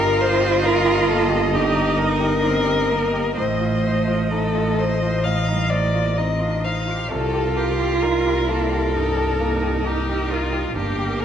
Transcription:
0.00 3.39 G1 medium
0.00 1.48 G2 medium
0.00 1.55 F4 loud
0.00 0.32 G4 medium
0.00 0.22 A#4 medium
0.00 3.33 D#5 medium
0.18 0.54 A#4 medium
0.18 0.67 C5 medium
0.40 0.76 G4 medium
0.62 0.98 D#4 medium
0.62 1.10 A#4 medium
0.85 1.21 G4 medium
1.08 1.44 A#3 medium
1.08 1.56 A4 medium
1.29 1.66 G4 medium
1.53 3.33 G2 medium
1.53 2.46 D#4 loud
1.53 2.01 G4 medium
1.75 2.12 D#4 medium
1.98 2.34 A#4 medium
1.98 3.36 A#4 medium
2.21 2.57 G4 medium
2.43 2.92 C4 medium
2.43 2.80 D#4 medium
2.66 3.04 G4 medium
2.89 3.39 A#3 medium
2.89 3.27 A#4 medium
3.13 3.37 G4 soft
3.36 7.12 A1 medium
3.36 5.20 A2 medium
3.36 5.48 A3 medium
3.36 4.19 C5 medium
3.36 6.87 D#5 medium
3.61 3.98 F4 soft
3.84 4.21 C5 soft
4.07 4.45 F4 soft
4.31 4.68 D#4 soft
4.31 4.80 A4 medium
4.55 4.92 F4 soft
4.78 5.25 C5 medium
4.78 5.15 C5 soft
5.02 5.39 F4 soft
5.24 7.07 A2 soft
5.24 5.71 F5 medium
5.48 5.74 G3 medium
5.48 5.85 D#4 soft
5.70 5.95 A3 medium
5.70 6.08 C5 soft
5.70 6.19 D5 medium
5.95 6.19 A#3 medium
5.95 6.31 F4 soft
6.18 6.45 C4 medium
6.18 6.55 D#4 soft
6.18 6.66 D#5 soft
6.41 6.68 D4 medium
6.41 6.78 F4 soft
6.64 6.92 D#4 medium
6.64 7.01 C5 soft
6.64 7.10 F5 soft
6.87 7.10 F4 soft
6.87 7.13 G4 medium
7.10 10.76 C2 medium
7.10 8.90 C2 medium
7.10 8.97 F4 loud
7.10 7.58 A4 medium
7.10 10.71 A#4 medium
7.33 7.70 G4 soft
7.56 8.04 G4 medium
7.56 7.93 A#4 soft
7.81 8.16 G4 soft
8.03 8.39 D#4 soft
8.03 8.50 A#4 medium
8.26 8.62 G4 soft
8.49 8.85 A#3 soft
8.49 9.86 A4 medium
8.72 9.07 G4 soft
8.95 9.30 G2 soft
8.95 10.77 D#4 medium
9.16 9.53 G4 soft
9.40 9.76 A#3 soft
9.63 9.98 G4 soft
9.84 10.21 D#4 soft
9.84 10.32 G4 medium
10.09 10.44 G4 soft
10.30 10.75 F4 medium
10.30 10.66 A#4 soft
10.53 10.75 G4 soft
10.75 11.25 G1 medium
10.75 11.25 G2 medium
10.75 11.25 A#3 medium
10.75 11.21 G4 medium
10.75 11.25 A#4 medium
10.99 11.25 G4 soft
11.20 11.25 A#4 soft
11.20 11.25 A#4 medium

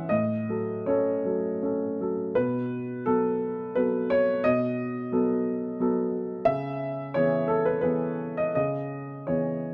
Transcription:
0.00 0.14 E3 soft
0.00 0.14 C#4 soft
0.00 0.14 B4 soft
0.00 0.14 E5 medium
0.00 0.14 F#5 medium
0.09 2.31 A2 medium
0.09 0.87 D#5 medium
0.49 0.84 F#3 soft
0.49 0.84 A4 soft
0.86 1.22 C#4 soft
0.86 1.22 A4 soft
0.86 1.61 C#5 medium
1.25 1.58 F#3 soft
1.25 1.59 A4 soft
1.63 1.95 C#4 soft
1.63 1.96 A4 soft
2.01 2.32 F#3 soft
2.01 2.33 A4 soft
2.35 3.05 B2 medium
2.35 3.06 B4 medium
3.06 3.73 F#3 soft
3.06 3.73 B3 soft
3.06 3.76 A4 medium
3.75 4.41 F#3 soft
3.75 4.41 B3 soft
3.75 4.41 A4 soft
3.75 4.10 B4 medium
4.10 4.44 C#5 medium
4.44 5.11 B2 medium
4.44 6.13 D#5 medium
5.12 5.75 F#3 soft
5.12 5.76 B3 soft
5.12 5.76 A4 medium
5.80 6.43 F#3 soft
5.80 6.44 B3 soft
5.80 6.44 A4 medium
6.45 7.13 C#3 medium
6.45 7.15 E5 medium
7.14 7.81 E3 soft
7.14 7.81 B3 soft
7.14 7.81 G#4 soft
7.14 7.49 C#5 medium
7.48 7.66 A4 medium
7.65 7.80 B4 medium
7.81 8.51 E3 soft
7.81 8.51 B3 soft
7.81 8.51 G#4 soft
7.81 8.36 B4 medium
8.37 8.54 D#5 medium
8.55 9.25 C#3 medium
8.55 9.27 D#5 medium
9.27 9.73 E3 soft
9.27 9.73 B3 soft
9.27 9.73 G#4 soft
9.27 9.73 C#5 medium

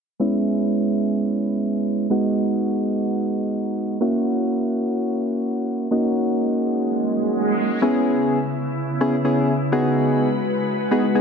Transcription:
0.19 2.06 G#3 medium
0.19 2.07 B3 medium
0.19 2.07 C#4 medium
0.19 2.07 E4 medium
2.10 3.97 G#3 medium
2.10 3.97 B3 medium
2.10 3.97 D#4 medium
2.10 3.97 F#4 medium
4.00 5.87 A#3 medium
4.00 5.88 C#4 medium
4.00 5.88 E4 medium
4.00 5.88 F#4 medium
5.91 7.78 A#3 medium
5.91 7.78 C#4 medium
5.91 7.78 D#4 medium
5.91 7.78 F#4 medium
5.91 swell medium
7.82 9.71 C#3 medium
7.82 8.38 B3 medium
7.82 9.71 B3 medium
7.82 8.38 C#4 medium
7.82 9.71 E4 medium
7.82 8.38 E4 medium
7.82 8.38 G#4 medium
9.01 9.15 B3 medium
9.01 9.15 C#4 medium
9.01 9.15 E4 medium
9.01 9.16 G#4 medium
9.24 9.53 B3 medium
9.24 9.53 C#4 medium
9.24 9.53 E4 medium
9.24 9.53 G#4 medium
9.72 11.20 G#3 medium
9.72 10.28 B3 medium
9.72 10.29 D#4 medium
9.72 11.20 F#4 medium
9.72 10.29 F#4 medium
9.72 10.29 G#4 medium
9.72 11.20 B4 medium
10.91 11.06 B3 medium
10.91 11.06 D#4 medium
10.91 11.06 F#4 medium
10.91 11.06 G#4 medium
11.15 11.20 B3 medium
11.15 11.20 D#4 medium
11.15 11.20 F#4 medium
11.15 11.20 G#4 medium

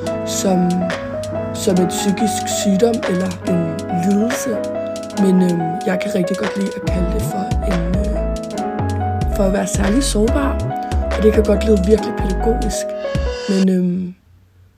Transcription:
0.01 1.29 E3 medium
0.01 1.30 A3 medium
0.06 1.32 B3 medium
0.06 1.33 E4 medium
0.06 0.46 E5 loud
0.06 closed hi-hat loud
0.12 1.34 A4 medium
0.38 closed hi-hat medium
0.50 0.79 F#5 medium
0.70 closed hi-hat medium
0.81 0.90 E5 medium
0.92 1.10 C#5 medium
0.92 clap loud
0.92 closed hi-hat medium
1.13 1.31 D#5 medium
1.23 closed hi-hat medium
1.31 1.75 E3 medium
1.31 1.73 A3 soft
1.31 1.77 B3 medium
1.31 1.75 E5 medium
1.35 1.77 E4 soft
1.35 1.78 A4 medium
1.55 closed hi-hat medium
1.62 closed hi-hat medium
1.70 3.40 G#3 medium
1.70 closed hi-hat soft
1.74 3.42 A3 medium
1.74 3.43 C#4 medium
1.74 1.94 F#5 medium
1.74 closed hi-hat loud
1.79 3.45 F#4 medium
1.79 3.46 G#4 medium
1.98 2.16 G#5 medium
2.09 closed hi-hat medium
2.19 2.49 F#5 medium
2.40 closed hi-hat medium
2.51 2.60 E5 medium
2.62 3.02 D#5 medium
2.94 closed hi-hat medium
3.04 3.22 C#5 medium
3.04 clap loud
3.15 closed hi-hat soft
3.20 closed hi-hat medium
3.26 closed hi-hat medium
3.31 closed hi-hat medium
3.42 4.48 G#3 medium
3.42 4.50 B3 medium
3.47 4.51 C#4 medium
3.47 4.52 E4 medium
3.47 3.87 E5 loud
3.47 closed hi-hat medium
3.52 4.54 G#4 medium
3.79 closed hi-hat medium
3.89 4.19 F#5 medium
4.11 closed hi-hat medium
4.21 4.30 E5 medium
4.32 4.50 C#5 medium
4.32 clap loud
4.32 closed hi-hat medium
4.51 5.11 G#3 medium
4.51 5.13 B3 soft
4.51 5.17 C#4 soft
4.51 5.18 E4 soft
4.51 4.71 D#5 medium
4.56 5.18 B4 medium
4.64 closed hi-hat medium
4.75 5.15 E5 medium
4.96 closed hi-hat medium
5.03 closed hi-hat medium
5.10 6.81 G#3 medium
5.10 closed hi-hat soft
5.15 6.83 B3 medium
5.15 6.84 D#4 medium
5.15 5.35 G#5 medium
5.15 closed hi-hat loud
5.20 6.85 F#4 medium
5.20 6.87 G#4 medium
5.38 5.56 G#5 medium
5.49 closed hi-hat medium
5.60 5.90 F#5 medium
5.81 closed hi-hat medium
5.92 6.22 D#5 medium
6.24 6.41 C#5 medium
6.34 closed hi-hat medium
6.45 6.85 B4 medium
6.45 clap loud
6.56 closed hi-hat medium
6.61 closed hi-hat medium
6.66 closed hi-hat medium
6.71 closed hi-hat soft
6.82 8.10 E3 medium
6.82 8.11 A3 medium
6.87 7.21 A1 loud
6.87 8.13 B3 medium
6.87 8.14 E4 medium
6.87 7.27 E5 loud
6.87 kick loud
6.87 closed hi-hat loud
6.93 8.15 A4 medium
7.19 7.29 E3 loud
7.19 closed hi-hat medium
7.31 7.60 F#5 medium
7.51 7.92 A1 loud
7.51 kick loud
7.51 closed hi-hat medium
7.62 7.71 E5 medium
7.72 7.90 C#5 medium
7.72 clap loud
7.72 closed hi-hat medium
7.94 8.35 A1 loud
7.94 8.12 D#5 medium
7.94 kick medium
8.04 closed hi-hat medium
8.12 8.56 E3 medium
8.12 8.53 A3 soft
8.12 8.57 B3 soft
8.12 8.58 E4 soft
8.12 8.55 E5 medium
8.17 8.59 A4 medium
8.36 closed hi-hat medium
8.43 closed hi-hat soft
8.50 10.21 G#3 medium
8.50 closed hi-hat soft
8.55 10.23 A3 medium
8.55 10.24 C#4 medium
8.55 8.75 F#5 medium
8.55 closed hi-hat loud
8.60 10.26 F#4 medium
8.60 10.27 G#4 medium
8.79 9.20 F#2 loud
8.79 8.97 G#5 medium
8.90 closed hi-hat medium
9.00 9.30 F#5 medium
9.21 9.52 F#1 loud
9.21 kick loud
9.21 closed hi-hat medium
9.32 9.41 E5 medium
9.43 9.83 D#5 medium
9.75 10.26 F#1 loud
9.75 kick loud
9.75 closed hi-hat medium
9.85 10.03 C#5 medium
9.85 clap loud
9.96 closed hi-hat soft
10.01 closed hi-hat medium
10.06 closed hi-hat medium
10.12 closed hi-hat medium
10.23 11.29 G#3 medium
10.23 11.31 B3 medium
10.28 10.61 C#2 loud
10.28 11.32 C#4 medium
10.28 11.33 E4 medium
10.28 10.68 E5 loud
10.28 kick loud
10.28 closed hi-hat loud
10.33 11.35 G#4 medium
10.60 10.70 C#3 loud
10.60 closed hi-hat medium
10.70 11.00 F#5 medium
10.92 11.32 C#2 loud
10.92 kick loud
10.92 closed hi-hat medium
11.02 11.11 E5 medium
11.13 11.31 C#5 medium
11.13 clap loud
11.13 closed hi-hat medium
11.32 11.95 C#2 loud
11.32 11.91 G#3 medium
11.32 11.94 B3 soft
11.32 11.98 C#4 medium
11.32 11.99 E4 soft
11.32 11.52 D#5 medium
11.32 kick medium
11.37 11.99 B4 medium
11.45 closed hi-hat medium
11.56 11.95 E5 medium
11.77 closed hi-hat medium
11.84 closed hi-hat medium
11.91 13.62 G#3 medium
11.91 closed hi-hat soft
11.96 13.63 B3 medium
11.96 13.63 D#4 medium
11.96 12.16 G#5 medium
11.96 closed hi-hat medium
12.01 13.63 F#4 medium
12.01 13.63 G#4 medium
12.19 12.70 G#1 loud
12.19 12.37 G#5 medium
12.30 closed hi-hat medium
12.40 12.70 F#5 medium
12.62 closed hi-hat medium
12.73 13.03 D#5 medium
12.83 reverse cymbal medium
13.04 13.22 C#5 medium
13.15 13.25 G#1 loud
13.15 kick loud
13.15 closed hi-hat medium
13.26 13.63 B4 medium

